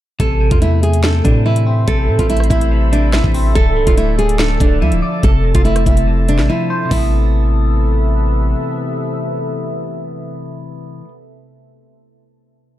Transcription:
0.20 808-style bass A1, clean electric guitar C3, ambient pad A4 C5 E5 B5, nylon-string guitar A4, kick, closed hi-hat
0.41 clean electric guitar C3
0.51 808-style bass E2, nylon-string guitar F4, kick, closed hi-hat
0.62 clean electric guitar A3, nylon-string guitar E4, closed hi-hat
0.83 nylon-string guitar G#4, closed hi-hat
0.93 closed hi-hat
1.04 clean electric guitar C3, nylon-string guitar A4, snare
1.24 808-style bass A2, clean electric guitar C3, nylon-string guitar D4, kick, closed hi-hat
1.46 clean electric guitar E3, nylon-string guitar E4
1.56 closed hi-hat
1.67 clean electric guitar C4
1.88 808-style bass A1, clean electric guitar C3, nylon-string guitar A4, kick, closed hi-hat
2.08 808-style bass A2, clean electric guitar C3
2.19 808-style bass A1, nylon-string guitar F4, kick, closed hi-hat
2.30 clean electric guitar A3, nylon-string guitar E4, closed hi-hat
2.37 cross-stick, closed hi-hat
2.44 closed hi-hat
2.50 808-style bass A1, nylon-string guitar E4, kick, closed hi-hat
2.61 closed hi-hat
2.72 clean electric guitar C3
2.92 clean electric guitar C3, nylon-string guitar D4, closed hi-hat
3.13 clean electric guitar E3, nylon-string guitar E4, snare
3.24 808-style bass A1, kick
3.34 clean electric guitar C4, open hi-hat
3.55 808-style bass D1, clean electric guitar D3, nylon-string guitar A4, ambient pad D5 A5 D6, kick, closed hi-hat
3.76 808-style bass C1, clean electric guitar D3
3.87 808-style bass D1, nylon-string guitar F4, kick, closed hi-hat
3.97 clean electric guitar A3, nylon-string guitar E4, closed hi-hat
4.18 nylon-string guitar G#4, closed hi-hat
4.29 closed hi-hat
4.39 clean electric guitar D3, nylon-string guitar A4, snare
4.60 808-style bass D1, clean electric guitar D3, nylon-string guitar D4, kick, closed hi-hat
4.81 808-style bass D2, clean electric guitar F3, nylon-string guitar E4
4.92 808-style bass D1, closed hi-hat
5.02 clean electric guitar D5
5.23 808-style bass F1, clean electric guitar C3, nylon-string guitar A4, ambient pad C5 C6, kick, closed hi-hat
5.44 clean electric guitar C3
5.55 808-style bass F1, nylon-string guitar F4, kick, closed hi-hat
5.65 clean electric guitar A3, nylon-string guitar E4, closed hi-hat
5.76 cross-stick, closed hi-hat
5.86 808-style bass F1, nylon-string guitar E4, kick, closed hi-hat
5.97 closed hi-hat
6.07 clean electric guitar C3
6.28 clean electric guitar C3, nylon-string guitar D4, closed hi-hat
6.39 808-style bass A1, snare
6.49 clean electric guitar F3, nylon-string guitar E4
6.70 clean electric guitar C5
6.85 clean electric guitar C3
6.89 808-style bass A1, ambient pad C3 A4 B4 E5, clean electric guitar E3 A3, nylon-string guitar E4, kick, open hi-hat
6.97 clean electric guitar B3

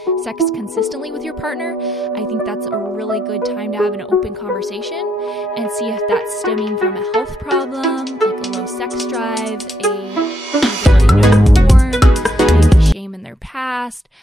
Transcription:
Already playing: ambient pad B3 F#4 G#4 B5
0.07 synth pluck F#4, ambient pad D5, closed hi-hat, cabasa
0.16 cabasa
0.30 cabasa
0.39 synth pluck E4, closed hi-hat
0.53 cabasa
0.63 closed hi-hat, cabasa
0.77 synth pluck A4, cabasa
1.00 closed hi-hat, cabasa
1.09 closed hi-hat, cabasa
1.23 cabasa
1.46 cabasa
1.56 closed hi-hat, cabasa
1.70 cabasa
1.93 closed hi-hat, cabasa
2.02 cabasa
2.16 closed hi-hat, cabasa
2.25 closed hi-hat
2.39 synth pluck D5, closed hi-hat, cabasa
2.48 closed hi-hat, cabasa
2.62 cabasa
2.72 synth pluck E5
2.86 closed hi-hat, cabasa
2.95 closed hi-hat, cabasa
3.09 synth pluck E5, cabasa
3.32 cabasa
3.42 ambient pad G#4, synth pluck B4, closed hi-hat, cabasa
3.56 cabasa
3.79 synth pluck G#4, ambient pad D#5, closed hi-hat, cabasa
3.88 cabasa
4.02 cabasa
4.11 synth pluck F#4, closed hi-hat
4.18 ambient pad B5
4.25 cabasa
4.35 closed hi-hat, cabasa
4.49 synth pluck B4, cabasa
4.72 closed hi-hat, cabasa
4.81 closed hi-hat, cabasa
4.95 cabasa
5.18 cabasa
5.28 closed hi-hat, cabasa
5.42 cabasa
5.65 closed hi-hat, cabasa
5.74 cabasa
5.88 closed hi-hat, cabasa
5.97 closed hi-hat
6.11 synth pluck A#4, closed hi-hat, cabasa
6.21 closed hi-hat, cabasa
6.35 cabasa
6.44 synth pluck F#4
6.58 closed hi-hat, cabasa
6.67 closed hi-hat, cabasa
6.81 synth pluck F#4, cabasa
6.90 ambient pad B3
7.04 ambient pad F#4, cabasa
7.14 synth pluck A4, closed hi-hat, cabasa
7.28 cabasa
7.51 synth pluck F#4, closed hi-hat, cabasa
7.57 ambient pad D5, cabasa
7.74 cabasa
7.83 synth pluck E4, closed hi-hat
7.98 cabasa
8.07 closed hi-hat, cabasa
8.21 synth pluck A4, cabasa
8.44 closed hi-hat, cabasa
8.53 closed hi-hat, cabasa
8.67 cabasa
8.90 cabasa
9.00 closed hi-hat, cabasa
9.14 cabasa
9.37 closed hi-hat, cabasa
9.46 cabasa
9.60 closed hi-hat, cabasa
9.70 closed hi-hat
9.83 synth pluck G#4, closed hi-hat, cabasa
9.93 reverse cymbal
10.16 synth pluck E4
10.53 synth pluck D4
10.62 snare
10.86 detuned saw bass G#1, synth stab B3 D#4 F#4 G#4 B4, ambient pad G#4, synth pluck B4, kick, impact, cabasa
11.00 ambient pad D#5, closed hi-hat, cabasa
11.09 detuned saw bass G#2, finger snap, open hi-hat, high woodblock
11.23 synth stab B3 D#4 F#4 G#4 B4, synth pluck G#4, closed hi-hat, cabasa
11.32 cross-stick, cabasa
11.46 kick, closed hi-hat, cabasa
11.55 detuned saw bass D#1, synth pluck F#4, ambient pad B5, open hi-hat
11.70 detuned saw bass G#2, kick, closed hi-hat, cabasa
11.79 cabasa
11.93 synth pluck B4, closed hi-hat, cabasa
12.02 synth stab B3 D#4 F#4 G#4 B4, kick, open hi-hat, high woodblock
12.16 closed hi-hat, cabasa
12.25 cross-stick, cabasa
12.39 synth stab B3 D#4 F#4 G#4 B4, closed hi-hat, cabasa
12.49 detuned saw bass D#2, finger snap, open hi-hat
12.63 closed hi-hat, cabasa
12.72 detuned saw bass G#1, kick, cabasa
12.86 closed hi-hat, cabasa

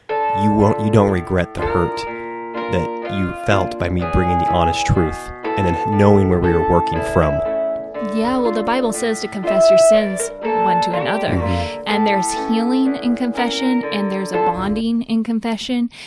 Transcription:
0.09 nylon-string guitar D3, twelve-string acoustic guitar A4
0.59 nylon-string guitar A3 D4 F4
1.09 nylon-string guitar A2
1.58 nylon-string guitar F3 D4 F4, twelve-string acoustic guitar A#4
2.07 nylon-string guitar A#2
2.54 nylon-string guitar A#3 D4 F4, twelve-string acoustic guitar A#4
3.02 nylon-string guitar F2, twelve-string acoustic guitar F4
3.50 nylon-string guitar A#3 D4 F4
3.99 nylon-string guitar E2, twelve-string acoustic guitar G#4
4.47 nylon-string guitar G#3 B3 E4
4.95 nylon-string guitar B2
5.43 nylon-string guitar E3 B3 E4, twelve-string acoustic guitar A4
5.92 nylon-string guitar A2
6.42 nylon-string guitar A3 C#4 E4, twelve-string acoustic guitar A4
6.93 nylon-string guitar E2, twelve-string acoustic guitar E4
7.45 nylon-string guitar A3 C#4 E4
7.94 nylon-string guitar D3
8.45 nylon-string guitar A3 D4 F4
8.94 nylon-string guitar A2
9.43 nylon-string guitar A3 D4 F4
9.47 twelve-string acoustic guitar E5
9.92 nylon-string guitar G2
9.96 twelve-string acoustic guitar D5
10.20 twelve-string acoustic guitar A#4
10.41 nylon-string guitar G3 A3 A#3, twelve-string acoustic guitar A4
10.91 nylon-string guitar D3, twelve-string acoustic guitar G4
11.39 nylon-string guitar G3 A3 A#3
11.43 twelve-string acoustic guitar F4
11.88 nylon-string guitar A2, twelve-string acoustic guitar A4
12.36 nylon-string guitar E3 A3 C#4
12.85 nylon-string guitar E2
13.34 nylon-string guitar E3 C#4, twelve-string acoustic guitar A#4
13.83 nylon-string guitar D3
14.32 nylon-string guitar D4 E4 F4, twelve-string acoustic guitar A4

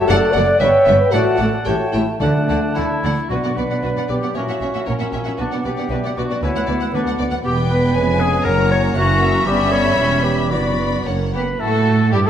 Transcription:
Already playing: bassoon A3, flute A5
0.07 double bass section F#1, cello section F#2, viola section A3, french horn section A4, clarinet D5, violin section D5 F#5, cor anglais F#5
0.33 double bass section F#1, cello section F#2, viola section A3, french horn section D5, violin section F#5
0.37 violin section D5
0.58 double bass section G1, cello section G2, viola section B3, bassoon B3, violin section B4 E5, french horn section C#5, clarinet E5, flute G5, cor anglais G5
0.86 double bass section G1, cello section G2, viola section B3, violin section B4 E5
1.00 french horn section B4
1.11 double bass section A1, cello section A2, bassoon A3, viola section A3, french horn section F#4, violin section D5 F#5, clarinet D5, cor anglais F#5, flute A5
1.37 double bass section A1, cello section A2, viola section A3, french horn section A4, violin section D5 F#5
1.65 double bass section A1, cello section A2, viola section A3, bassoon A3, french horn section G4, clarinet C#5, violin section C#5 G5, cor anglais G5, flute A5
1.78 french horn section F#4
1.92 double bass section A1, cello section A2, viola section A3, french horn section E4, violin section C#5 G5
2.19 double bass section D2, timpani D3, cello section D3, viola section A3, bassoon A3, french horn section D4, clarinet D5, violin section D5 F#5, cor anglais F#5, flute A5
2.48 double bass section D2, cello section D3, viola section A3, violin section D5 F#5
2.74 double bass section D2, cello section D3, viola section A3, clarinet E4, cor anglais E4, violin section D5 F#5
3.04 double bass section D2, cello section D3, viola section A3, violin section D5 F#5
3.29 double bass section B1, timpani B2, cello section B2, french horn section F#3 D4, viola section B3, bassoon D4, clarinet F#4, cor anglais F#4, violin section F#4 B4, flute F#5
3.43 cello section B2, viola section B3, violin section D5 F#5
3.57 double bass section B1, cello section B2, viola section B3, clarinet B4, cor anglais B4, violin section B4 D5
3.70 cello section B2, viola section B3, violin section D5 F#5
3.83 double bass section B1, cello section B2, bassoon B3, viola section B3, violin section F#4 B4, flute D5
3.96 cello section B2, viola section B3, violin section D5 F#5
4.09 double bass section B1, cello section B2, viola section B3, clarinet G4, cor anglais G4, violin section B4 D5
4.22 cello section B2, viola section B3, violin section D5 F#5
4.35 double bass section A#1, cello section A#2, bassoon C#4, viola section C#4, french horn section E4, cor anglais F#4, clarinet F#4, violin section A#4 C#5, flute E5
4.48 cello section A#2, viola section C#4, violin section E5 F#5
4.61 double bass section A#1, cello section A#2, bassoon C#4, viola section C#4, violin section C#5 E5
4.74 cello section A#2, viola section C#4, violin section E5 F#5
4.86 double bass section A#1, cello section A#2, bassoon A#3, cor anglais C#4, clarinet C#4, viola section C#4, violin section A#4 C#5, flute F#5
4.99 cello section A#2, viola section C#4, violin section E5 F#5
5.12 double bass section A#1, cello section A#2, viola section C#4, violin section C#5 E5, flute G5
5.25 cello section A#2, viola section C#4, violin section E5 F#5
5.37 double bass section B1, cello section B2, french horn section F#3 D4, bassoon B3, viola section B3, clarinet D4, cor anglais D4, violin section F#4 B4, flute F#5
5.52 cello section B2, viola section B3, violin section D5 F#5
5.65 double bass section B1, cello section B2, viola section B3, cor anglais G4, clarinet G4, violin section B4 D5
5.77 cello section B2, viola section B3, violin section D5 F#5
5.90 double bass section B1, cello section B2, viola section B3, bassoon D4, violin section F#4 B4, flute E5
6.03 cello section B2, viola section B3, violin section D5 F#5
6.15 double bass section B1, cello section B2, viola section B3, cor anglais F#4, clarinet F#4, violin section B4 D5, flute D5
6.29 cello section B2, viola section B3, violin section D5 F#5
6.41 double bass section D2, cello section D2, viola section B3, french horn section B3, bassoon C#4, cor anglais E4, clarinet E4, violin section B4, flute F#5
6.55 cello section D2, viola section B3, violin section F#5
6.67 double bass section D2, cello section D2, viola section B3, bassoon B3, violin section D5
6.80 cello section D2, viola section B3, violin section F#5
6.91 double bass section D2, cello section D2, viola section B3, bassoon B3, clarinet D4, violin section B4, flute F#5
6.95 cor anglais D4, violin section B4
7.03 cello section D2, viola section B3, violin section F#5
7.07 violin section F#5
7.18 double bass section D2, cello section D2, viola section B3, violin section D5
7.31 cello section D2, viola section B3, violin section F#5
7.43 double bass section E1, cello section E2, french horn section G3, viola section B3, bassoon B3, cor anglais G4, clarinet G4, violin section B4 G5, flute G5
7.70 cor anglais B4, clarinet B4
7.95 double bass section F1, cello section F2, french horn section G#3 C#4, bassoon C#4, violin section G#5, flute G#5
8.20 clarinet G#4, cor anglais G#4
8.45 double bass section F#1, timpani F#2, cello section F#2, french horn section F#3, viola section A#3, bassoon C#4, clarinet A#4, cor anglais A#4, violin section C#5 A#5, flute F#5
8.71 clarinet C#5, cor anglais C#5
8.95 double bass section F#1, cello section F#2, french horn section E3 A#3, bassoon A#3, viola section C#4, clarinet F#4, cor anglais F#4, flute E5, violin section F#5 A#5
9.22 violin section E5
9.46 double bass section G1, cello section G2, french horn section G3 B3, bassoon B3, cor anglais G4, clarinet G4, flute D5, violin section B5
9.72 bassoon A3, clarinet C#5, cor anglais C#5
9.97 double bass section E1, cello section E2, bassoon G3, french horn section G3 C#4, viola section C#4, flute C#5
10.23 viola section B3, cor anglais G4, clarinet G4
10.50 double bass section F#1, cello section F#2, viola section B3, french horn section B3 D4, bassoon B3, clarinet F#4, cor anglais F#4, violin section D5 B5, flute D5
11.05 double bass section F#1, cello section F#2, viola section A#3, french horn section A#3 C#4, bassoon A#3, flute C#5, violin section C#5 F#5
11.33 cello section B3, violin section G4, clarinet B4, flute B5
11.59 double bass section A2, bassoon A3, french horn section A3, viola section A3, cello section A3, violin section F#4 A4, clarinet A4, cor anglais A4, flute A5
12.11 double bass section G2, french horn section G3, viola section G3, bassoon G3, cello section G3, violin section E4 G4, cor anglais G4, clarinet G4, flute G5
12.25 double bass section A2, french horn section A3, violin section F#4 A4, cor anglais A4, flute A5

